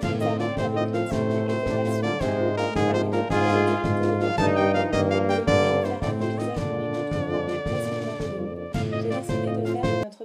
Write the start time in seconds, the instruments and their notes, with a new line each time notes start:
0.02 tuba A2, euphonium F3, trombone section C4, cornet F5, concert bass drum, snare, crash
0.20 euphonium D#3, french horn section C4 F4, cornet D#5
0.39 euphonium D3, french horn section C4 F4, cornet D5, snare
0.57 tuba A2, euphonium C3, cornet C5, concert bass drum, snare
0.75 euphonium D#3, french horn section C4 F4, cornet D#5
0.93 euphonium F3, french horn section C4 F4, cornet F5, snare
1.11 tuba A2, euphonium C3, trombone section A3, cornet C5, concert bass drum, snare
1.30 french horn section C4 F4, snare
1.47 euphonium C3, french horn section C4 F4, cornet C5, snare
1.66 tuba A2, trombone section D4, concert bass drum, snare
1.84 trombone section C4, french horn section C4 F4, snare
2.02 euphonium D3, trombone section A#3, french horn section C4 F4, cornet D5, snare
2.20 tuba G#2, euphonium C3, trombone section G#3, cornet C5, concert bass drum, snare, crash
2.40 french horn section A#3 D4 F4
2.57 euphonium A#2, french horn section A#3 D4 F4, cornet A#4, snare
2.75 euphonium G#2, tuba G#2, trombone section F3, cornet G#4, concert bass drum, snare
2.93 euphonium C3, french horn section A#3 D4 F4, cornet C5
3.12 euphonium A#2, french horn section A#3 D4 F4, cornet A#4, snare
3.29 euphonium G#2, tuba G#2, trombone section F4, cornet G#4, concert bass drum, snare
3.48 french horn section A#3 D4 F4, snare
3.66 french horn section A#3 D4 F4, snare
3.84 tuba G#2, concert bass drum, snare
4.02 french horn section A#3 D4 F4, snare
4.19 euphonium F3, french horn section A#3 D4 F4, cornet F5, snare
4.38 tuba G2, euphonium A3, trombone section D#4, cornet A5, concert bass drum, snare, crash
4.55 euphonium G3, french horn section A#3 D#4 G4, cornet G5
4.74 euphonium F3, french horn section A#3 D#4 G4, cornet F5, snare
4.91 tuba G2, euphonium D#3, trombone section A#3, cornet D#5, concert bass drum, snare
5.10 euphonium F3, french horn section A#3 D#4 G4, cornet F5
5.28 euphonium G3, french horn section A#3 D#4 G4, cornet G5, snare
5.46 tuba G2, euphonium D3, cornet D5, concert bass drum, snare
5.65 french horn section A#3 C4 E4, snare
5.84 euphonium C3, french horn section A#3 C4 E4, cornet C5, snare
6.01 tuba A2, euphonium D3, trombone section C4, cornet D5, concert bass drum, snare
6.20 euphonium C3, french horn section C4 D#4 F4, cornet C5, snare
6.38 euphonium D#3, french horn section C4 D#4 F4, cornet D#5, snare
6.56 tuba A#2, euphonium D3, trombone section D4, cornet D5, concert bass drum, snare, crash
6.75 french horn section A#3 D4 F4
6.92 french horn section A#3 D4 F4, snare
7.11 tuba F2, concert bass drum, snare
7.29 french horn section A#3 D4 F4
7.47 french horn section A#3 D4 F4, snare
7.65 tuba A#2, concert bass drum, snare
7.84 french horn section A#3 D4 F4
8.01 french horn section A#3 D4 F4
8.20 tuba F2, concert bass drum, snare
8.38 french horn section A#3 D4 F4
8.56 french horn section A#3 D4 F4, cornet D5
8.74 tuba A2, euphonium F4, cornet F5, concert bass drum, snare, crash
8.92 french horn section C4 F4, cornet D#5
9.10 trombone section F3 C4, french horn section C4 F4, cornet D5, snare
9.29 tuba A2, cornet C5, concert bass drum, snare
9.47 french horn section C4 F4, cornet D#5
9.64 trombone section F3 C4, french horn section C4 F4, cornet F5, snare
9.83 tuba A2, cornet C5, concert bass drum, snare